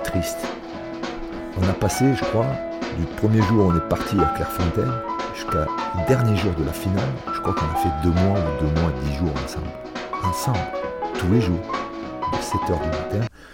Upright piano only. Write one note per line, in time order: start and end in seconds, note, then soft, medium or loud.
0.01 0.11 E5 medium
0.13 0.42 E5 medium
1.82 1.92 G#5 loud
1.89 1.91 F5 medium
1.93 2.21 F#5 loud
2.22 2.40 C#5 medium
2.40 2.50 E5 medium
2.51 2.80 E5 medium
3.40 3.57 B5 loud
3.59 3.70 B5 medium
3.70 4.17 E6 medium
4.18 4.46 G5 medium
4.18 4.47 E6 loud
4.89 5.07 E6 medium
5.03 5.05 A#5 medium
5.08 5.47 B5 medium
5.48 5.66 E6 medium
5.67 5.78 B5 medium
5.79 5.97 A5 medium
5.97 6.07 E5 medium
6.07 6.93 G#4 medium
6.07 6.95 E5 loud
7.27 7.45 E6 medium
7.45 7.56 D6 medium
7.57 7.75 B5 medium
7.70 7.72 F#5 medium
7.75 8.15 G5 loud
8.15 8.34 E5 medium
8.34 8.45 D5 medium
8.46 9.04 B4 medium
10.13 10.24 C#6 loud
10.24 10.42 B5 loud
10.43 10.54 G#5 medium
10.54 10.72 F#5 medium
10.73 10.84 C#5 medium
10.82 11.01 B4 medium
11.02 11.13 G#4 loud
11.13 11.31 F#4 medium
11.31 11.43 A4 loud
11.69 11.72 C6 medium
11.73 12.20 C#6 loud
12.22 12.33 B5 loud
12.32 12.51 G#5 medium
12.51 12.62 B5 loud
12.62 12.80 G#5 loud
12.80 13.19 F#4 medium
12.80 13.21 D#5 loud